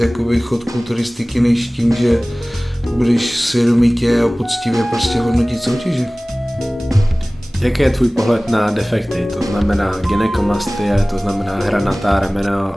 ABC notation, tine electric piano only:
X:1
M:4/4
L:1/16
Q:"Swing 16ths" 1/4=96
K:Ebdor
V:1 name="Tine electric piano"
[B,CFG]2 z8 z2 e c A B- | B z [_CEFA]2 z6 [^C=D^FA]2 z4 | [CFGB]2 z8 [C=E^GB]2 z4 | z4 d2 f e2 z [=D^FA^c]6 |
z2 [FGBc]2 z6 [FGBc]2 z4 |]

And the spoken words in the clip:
jakoby chod kulturistiky, než tím, že budeš svědomitě a poctivě prostě hodnotit soutěže. Jaký je tvůj pohled na defekty? To znamená gynekomastie, to znamená hranatá ramena